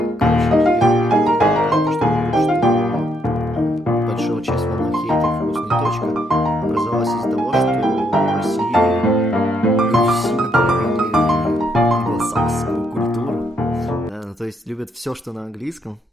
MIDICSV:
0, 0, Header, 1, 2, 480
1, 0, Start_track
1, 0, Key_signature, -3, "major"
1, 0, Tempo, 607287
1, 169, Time_signature, 2, 2, 24, 8
1, 11137, End_track
2, 0, Start_track
2, 0, Title_t, "Upright piano"
2, 0, Program_c, 0, 0
2, 166, Note_on_c, 0, 39, 100
2, 170, Note_on_c, 0, 27, 88
2, 370, Note_off_c, 0, 39, 0
2, 372, Note_off_c, 0, 27, 0
2, 398, Note_on_c, 0, 55, 52
2, 404, Note_on_c, 0, 75, 95
2, 406, Note_on_c, 0, 58, 58
2, 410, Note_on_c, 0, 63, 74
2, 519, Note_off_c, 0, 63, 0
2, 519, Note_on_c, 0, 77, 90
2, 525, Note_off_c, 0, 75, 0
2, 528, Note_on_c, 0, 65, 73
2, 531, Note_off_c, 0, 55, 0
2, 537, Note_off_c, 0, 58, 0
2, 638, Note_off_c, 0, 65, 0
2, 640, Note_on_c, 0, 79, 105
2, 641, Note_on_c, 0, 46, 85
2, 642, Note_off_c, 0, 77, 0
2, 643, Note_on_c, 0, 34, 79
2, 649, Note_on_c, 0, 67, 84
2, 846, Note_off_c, 0, 46, 0
2, 847, Note_off_c, 0, 34, 0
2, 869, Note_off_c, 0, 67, 0
2, 869, Note_off_c, 0, 79, 0
2, 875, Note_on_c, 0, 55, 52
2, 875, Note_on_c, 0, 80, 100
2, 881, Note_on_c, 0, 58, 56
2, 885, Note_on_c, 0, 63, 59
2, 886, Note_on_c, 0, 68, 75
2, 996, Note_off_c, 0, 68, 0
2, 999, Note_off_c, 0, 80, 0
2, 1000, Note_on_c, 0, 82, 99
2, 1009, Note_off_c, 0, 55, 0
2, 1010, Note_on_c, 0, 70, 70
2, 1013, Note_off_c, 0, 58, 0
2, 1016, Note_off_c, 0, 63, 0
2, 1108, Note_on_c, 0, 32, 82
2, 1110, Note_on_c, 0, 44, 95
2, 1110, Note_on_c, 0, 80, 108
2, 1118, Note_off_c, 0, 70, 0
2, 1118, Note_on_c, 0, 68, 89
2, 1121, Note_off_c, 0, 82, 0
2, 1232, Note_off_c, 0, 68, 0
2, 1232, Note_on_c, 0, 82, 88
2, 1237, Note_off_c, 0, 80, 0
2, 1245, Note_on_c, 0, 70, 64
2, 1319, Note_off_c, 0, 32, 0
2, 1320, Note_off_c, 0, 44, 0
2, 1356, Note_on_c, 0, 51, 47
2, 1357, Note_off_c, 0, 70, 0
2, 1358, Note_off_c, 0, 82, 0
2, 1358, Note_on_c, 0, 60, 47
2, 1358, Note_on_c, 0, 84, 100
2, 1361, Note_on_c, 0, 72, 74
2, 1362, Note_on_c, 0, 63, 51
2, 1475, Note_off_c, 0, 72, 0
2, 1476, Note_on_c, 0, 82, 83
2, 1482, Note_off_c, 0, 84, 0
2, 1485, Note_on_c, 0, 70, 64
2, 1491, Note_off_c, 0, 51, 0
2, 1492, Note_off_c, 0, 60, 0
2, 1496, Note_off_c, 0, 63, 0
2, 1590, Note_on_c, 0, 39, 75
2, 1591, Note_on_c, 0, 27, 71
2, 1591, Note_on_c, 0, 80, 93
2, 1597, Note_off_c, 0, 70, 0
2, 1598, Note_on_c, 0, 68, 69
2, 1601, Note_off_c, 0, 82, 0
2, 1802, Note_off_c, 0, 39, 0
2, 1803, Note_off_c, 0, 27, 0
2, 1826, Note_off_c, 0, 68, 0
2, 1827, Note_off_c, 0, 80, 0
2, 1841, Note_on_c, 0, 79, 86
2, 1845, Note_on_c, 0, 51, 45
2, 1846, Note_on_c, 0, 60, 46
2, 1846, Note_on_c, 0, 63, 47
2, 1853, Note_on_c, 0, 67, 64
2, 1963, Note_off_c, 0, 67, 0
2, 1964, Note_on_c, 0, 77, 76
2, 1965, Note_off_c, 0, 79, 0
2, 1975, Note_on_c, 0, 65, 54
2, 1978, Note_off_c, 0, 51, 0
2, 1979, Note_off_c, 0, 60, 0
2, 1979, Note_off_c, 0, 63, 0
2, 2074, Note_on_c, 0, 46, 77
2, 2074, Note_on_c, 0, 79, 84
2, 2075, Note_on_c, 0, 34, 65
2, 2081, Note_on_c, 0, 67, 63
2, 2084, Note_off_c, 0, 65, 0
2, 2087, Note_off_c, 0, 77, 0
2, 2286, Note_off_c, 0, 46, 0
2, 2287, Note_off_c, 0, 34, 0
2, 2315, Note_on_c, 0, 51, 44
2, 2320, Note_on_c, 0, 58, 36
2, 2325, Note_on_c, 0, 63, 44
2, 2453, Note_off_c, 0, 51, 0
2, 2456, Note_off_c, 0, 58, 0
2, 2460, Note_off_c, 0, 63, 0
2, 2561, Note_on_c, 0, 39, 62
2, 2564, Note_on_c, 0, 27, 66
2, 2772, Note_off_c, 0, 39, 0
2, 2774, Note_off_c, 0, 27, 0
2, 2812, Note_on_c, 0, 51, 40
2, 2814, Note_on_c, 0, 58, 40
2, 2816, Note_on_c, 0, 63, 48
2, 2947, Note_off_c, 0, 51, 0
2, 2948, Note_off_c, 0, 58, 0
2, 2950, Note_off_c, 0, 63, 0
2, 3052, Note_on_c, 0, 46, 72
2, 3054, Note_on_c, 0, 34, 68
2, 3244, Note_off_c, 0, 79, 0
2, 3261, Note_off_c, 0, 46, 0
2, 3262, Note_off_c, 0, 34, 0
2, 3300, Note_on_c, 0, 53, 37
2, 3301, Note_on_c, 0, 58, 42
2, 3309, Note_on_c, 0, 62, 40
2, 3434, Note_off_c, 0, 53, 0
2, 3435, Note_off_c, 0, 58, 0
2, 3440, Note_off_c, 0, 62, 0
2, 3508, Note_off_c, 0, 67, 0
2, 3540, Note_on_c, 0, 41, 62
2, 3543, Note_on_c, 0, 29, 64
2, 3747, Note_off_c, 0, 41, 0
2, 3749, Note_off_c, 0, 29, 0
2, 3782, Note_on_c, 0, 53, 39
2, 3784, Note_on_c, 0, 58, 41
2, 3789, Note_on_c, 0, 62, 43
2, 3903, Note_on_c, 0, 84, 74
2, 3916, Note_off_c, 0, 53, 0
2, 3917, Note_off_c, 0, 58, 0
2, 3921, Note_off_c, 0, 62, 0
2, 4023, Note_on_c, 0, 82, 75
2, 4024, Note_on_c, 0, 39, 63
2, 4024, Note_on_c, 0, 51, 69
2, 4026, Note_off_c, 0, 84, 0
2, 4031, Note_on_c, 0, 79, 53
2, 4033, Note_on_c, 0, 75, 56
2, 4139, Note_on_c, 0, 84, 72
2, 4141, Note_off_c, 0, 79, 0
2, 4142, Note_off_c, 0, 75, 0
2, 4145, Note_off_c, 0, 82, 0
2, 4230, Note_off_c, 0, 39, 0
2, 4230, Note_off_c, 0, 51, 0
2, 4266, Note_on_c, 0, 55, 36
2, 4267, Note_on_c, 0, 58, 40
2, 4271, Note_on_c, 0, 63, 42
2, 4371, Note_off_c, 0, 84, 0
2, 4391, Note_on_c, 0, 86, 68
2, 4399, Note_off_c, 0, 55, 0
2, 4399, Note_off_c, 0, 58, 0
2, 4402, Note_off_c, 0, 63, 0
2, 4508, Note_on_c, 0, 46, 58
2, 4508, Note_on_c, 0, 87, 83
2, 4509, Note_off_c, 0, 86, 0
2, 4511, Note_on_c, 0, 34, 61
2, 4515, Note_on_c, 0, 82, 61
2, 4519, Note_on_c, 0, 79, 62
2, 4623, Note_off_c, 0, 82, 0
2, 4625, Note_off_c, 0, 79, 0
2, 4625, Note_on_c, 0, 84, 78
2, 4627, Note_off_c, 0, 87, 0
2, 4712, Note_off_c, 0, 46, 0
2, 4713, Note_off_c, 0, 34, 0
2, 4751, Note_on_c, 0, 55, 37
2, 4754, Note_on_c, 0, 58, 42
2, 4758, Note_on_c, 0, 63, 41
2, 4817, Note_off_c, 0, 84, 0
2, 4868, Note_on_c, 0, 86, 64
2, 4882, Note_off_c, 0, 55, 0
2, 4884, Note_off_c, 0, 58, 0
2, 4886, Note_off_c, 0, 63, 0
2, 4983, Note_on_c, 0, 84, 84
2, 4985, Note_on_c, 0, 39, 64
2, 4985, Note_on_c, 0, 51, 69
2, 4987, Note_off_c, 0, 86, 0
2, 5102, Note_on_c, 0, 82, 72
2, 5105, Note_off_c, 0, 84, 0
2, 5189, Note_off_c, 0, 39, 0
2, 5189, Note_off_c, 0, 51, 0
2, 5233, Note_on_c, 0, 55, 42
2, 5234, Note_on_c, 0, 58, 42
2, 5241, Note_on_c, 0, 63, 42
2, 5295, Note_off_c, 0, 82, 0
2, 5348, Note_on_c, 0, 84, 78
2, 5363, Note_off_c, 0, 55, 0
2, 5364, Note_off_c, 0, 58, 0
2, 5368, Note_off_c, 0, 63, 0
2, 5472, Note_on_c, 0, 34, 61
2, 5472, Note_on_c, 0, 46, 63
2, 5539, Note_off_c, 0, 84, 0
2, 5587, Note_on_c, 0, 82, 72
2, 5672, Note_off_c, 0, 34, 0
2, 5672, Note_off_c, 0, 46, 0
2, 5712, Note_on_c, 0, 55, 41
2, 5713, Note_on_c, 0, 58, 45
2, 5716, Note_on_c, 0, 63, 49
2, 5778, Note_off_c, 0, 82, 0
2, 5834, Note_on_c, 0, 80, 71
2, 5841, Note_off_c, 0, 55, 0
2, 5842, Note_off_c, 0, 58, 0
2, 5845, Note_off_c, 0, 63, 0
2, 5948, Note_off_c, 0, 80, 0
2, 5949, Note_on_c, 0, 36, 64
2, 5949, Note_on_c, 0, 79, 92
2, 5950, Note_on_c, 0, 48, 74
2, 5958, Note_on_c, 0, 76, 72
2, 5960, Note_on_c, 0, 72, 69
2, 6062, Note_off_c, 0, 76, 0
2, 6063, Note_off_c, 0, 72, 0
2, 6066, Note_off_c, 0, 79, 0
2, 6067, Note_on_c, 0, 77, 69
2, 6149, Note_off_c, 0, 36, 0
2, 6150, Note_off_c, 0, 48, 0
2, 6183, Note_on_c, 0, 55, 46
2, 6184, Note_off_c, 0, 77, 0
2, 6185, Note_on_c, 0, 79, 78
2, 6186, Note_on_c, 0, 58, 48
2, 6192, Note_on_c, 0, 64, 50
2, 6302, Note_off_c, 0, 79, 0
2, 6307, Note_on_c, 0, 80, 69
2, 6314, Note_off_c, 0, 55, 0
2, 6316, Note_off_c, 0, 58, 0
2, 6320, Note_off_c, 0, 64, 0
2, 6423, Note_off_c, 0, 80, 0
2, 6423, Note_on_c, 0, 31, 71
2, 6423, Note_on_c, 0, 43, 69
2, 6425, Note_on_c, 0, 82, 91
2, 6434, Note_on_c, 0, 79, 66
2, 6435, Note_on_c, 0, 76, 70
2, 6531, Note_off_c, 0, 79, 0
2, 6539, Note_off_c, 0, 76, 0
2, 6542, Note_off_c, 0, 82, 0
2, 6542, Note_on_c, 0, 79, 77
2, 6624, Note_off_c, 0, 31, 0
2, 6624, Note_off_c, 0, 43, 0
2, 6667, Note_on_c, 0, 55, 49
2, 6667, Note_on_c, 0, 58, 43
2, 6667, Note_on_c, 0, 64, 51
2, 6732, Note_off_c, 0, 79, 0
2, 6790, Note_on_c, 0, 82, 86
2, 6796, Note_off_c, 0, 55, 0
2, 6796, Note_off_c, 0, 58, 0
2, 6796, Note_off_c, 0, 64, 0
2, 6903, Note_off_c, 0, 82, 0
2, 6905, Note_on_c, 0, 81, 104
2, 6908, Note_on_c, 0, 41, 78
2, 6913, Note_on_c, 0, 75, 79
2, 6913, Note_on_c, 0, 77, 79
2, 6920, Note_on_c, 0, 57, 77
2, 7094, Note_off_c, 0, 41, 0
2, 7101, Note_off_c, 0, 57, 0
2, 7139, Note_on_c, 0, 45, 80
2, 7155, Note_on_c, 0, 60, 81
2, 7327, Note_off_c, 0, 45, 0
2, 7337, Note_off_c, 0, 60, 0
2, 7371, Note_on_c, 0, 43, 78
2, 7387, Note_on_c, 0, 58, 77
2, 7562, Note_off_c, 0, 43, 0
2, 7572, Note_off_c, 0, 58, 0
2, 7613, Note_on_c, 0, 45, 84
2, 7627, Note_on_c, 0, 60, 80
2, 7703, Note_off_c, 0, 81, 0
2, 7706, Note_off_c, 0, 77, 0
2, 7707, Note_off_c, 0, 75, 0
2, 7735, Note_on_c, 0, 86, 91
2, 7803, Note_off_c, 0, 45, 0
2, 7811, Note_off_c, 0, 60, 0
2, 7852, Note_off_c, 0, 86, 0
2, 7855, Note_on_c, 0, 34, 84
2, 7855, Note_on_c, 0, 84, 104
2, 7856, Note_on_c, 0, 46, 89
2, 7969, Note_on_c, 0, 86, 98
2, 7972, Note_off_c, 0, 84, 0
2, 8055, Note_off_c, 0, 34, 0
2, 8056, Note_off_c, 0, 46, 0
2, 8091, Note_on_c, 0, 56, 55
2, 8091, Note_on_c, 0, 58, 50
2, 8095, Note_on_c, 0, 65, 56
2, 8159, Note_off_c, 0, 86, 0
2, 8209, Note_on_c, 0, 87, 93
2, 8221, Note_off_c, 0, 56, 0
2, 8221, Note_off_c, 0, 58, 0
2, 8224, Note_off_c, 0, 65, 0
2, 8327, Note_off_c, 0, 87, 0
2, 8330, Note_on_c, 0, 29, 77
2, 8330, Note_on_c, 0, 41, 77
2, 8330, Note_on_c, 0, 89, 109
2, 8337, Note_on_c, 0, 86, 86
2, 8339, Note_on_c, 0, 82, 88
2, 8437, Note_off_c, 0, 86, 0
2, 8444, Note_off_c, 0, 82, 0
2, 8447, Note_off_c, 0, 89, 0
2, 8448, Note_on_c, 0, 86, 101
2, 8531, Note_off_c, 0, 29, 0
2, 8531, Note_off_c, 0, 41, 0
2, 8570, Note_on_c, 0, 56, 51
2, 8576, Note_on_c, 0, 58, 48
2, 8577, Note_on_c, 0, 65, 54
2, 8637, Note_off_c, 0, 86, 0
2, 8686, Note_on_c, 0, 87, 93
2, 8699, Note_off_c, 0, 56, 0
2, 8703, Note_off_c, 0, 58, 0
2, 8705, Note_off_c, 0, 65, 0
2, 8801, Note_on_c, 0, 51, 83
2, 8802, Note_on_c, 0, 39, 77
2, 8803, Note_off_c, 0, 87, 0
2, 8804, Note_on_c, 0, 86, 110
2, 8922, Note_off_c, 0, 86, 0
2, 8923, Note_on_c, 0, 84, 89
2, 9004, Note_off_c, 0, 39, 0
2, 9004, Note_off_c, 0, 51, 0
2, 9046, Note_on_c, 0, 55, 44
2, 9048, Note_on_c, 0, 58, 48
2, 9051, Note_on_c, 0, 63, 55
2, 9113, Note_off_c, 0, 84, 0
2, 9173, Note_on_c, 0, 82, 71
2, 9176, Note_off_c, 0, 55, 0
2, 9177, Note_off_c, 0, 58, 0
2, 9180, Note_off_c, 0, 63, 0
2, 9284, Note_on_c, 0, 46, 76
2, 9286, Note_off_c, 0, 82, 0
2, 9287, Note_on_c, 0, 34, 66
2, 9287, Note_on_c, 0, 80, 81
2, 9294, Note_on_c, 0, 74, 69
2, 9295, Note_on_c, 0, 77, 65
2, 9399, Note_off_c, 0, 74, 0
2, 9400, Note_off_c, 0, 77, 0
2, 9404, Note_off_c, 0, 80, 0
2, 9413, Note_on_c, 0, 84, 79
2, 9487, Note_off_c, 0, 46, 0
2, 9489, Note_off_c, 0, 34, 0
2, 9527, Note_off_c, 0, 84, 0
2, 9531, Note_on_c, 0, 53, 40
2, 9531, Note_on_c, 0, 82, 61
2, 9534, Note_on_c, 0, 58, 39
2, 9537, Note_on_c, 0, 62, 41
2, 9645, Note_on_c, 0, 86, 76
2, 9646, Note_off_c, 0, 82, 0
2, 9661, Note_off_c, 0, 53, 0
2, 9663, Note_off_c, 0, 58, 0
2, 9665, Note_off_c, 0, 62, 0
2, 9764, Note_off_c, 0, 86, 0
2, 9766, Note_on_c, 0, 27, 60
2, 9766, Note_on_c, 0, 87, 75
2, 9770, Note_on_c, 0, 39, 66
2, 9775, Note_on_c, 0, 79, 59
2, 9775, Note_on_c, 0, 82, 58
2, 9970, Note_off_c, 0, 27, 0
2, 9972, Note_off_c, 0, 39, 0
2, 10004, Note_on_c, 0, 55, 34
2, 10006, Note_on_c, 0, 58, 34
2, 10012, Note_on_c, 0, 63, 41
2, 10137, Note_off_c, 0, 55, 0
2, 10138, Note_off_c, 0, 58, 0
2, 10143, Note_off_c, 0, 63, 0
2, 10245, Note_on_c, 0, 46, 53
2, 10246, Note_on_c, 0, 34, 56
2, 10450, Note_off_c, 0, 46, 0
2, 10451, Note_off_c, 0, 34, 0
2, 10491, Note_on_c, 0, 55, 31
2, 10494, Note_on_c, 0, 58, 36
2, 10497, Note_on_c, 0, 63, 39
2, 10623, Note_off_c, 0, 55, 0
2, 10625, Note_off_c, 0, 58, 0
2, 10627, Note_off_c, 0, 63, 0
2, 10732, Note_on_c, 0, 39, 60
2, 10734, Note_on_c, 0, 27, 54
2, 10936, Note_off_c, 0, 39, 0
2, 10937, Note_off_c, 0, 27, 0
2, 10973, Note_on_c, 0, 41, 52
2, 10974, Note_on_c, 0, 29, 52
2, 11137, Note_off_c, 0, 29, 0
2, 11137, Note_off_c, 0, 41, 0
2, 11137, Note_off_c, 0, 79, 0
2, 11137, Note_off_c, 0, 82, 0
2, 11137, Note_off_c, 0, 87, 0
2, 11137, End_track
0, 0, End_of_file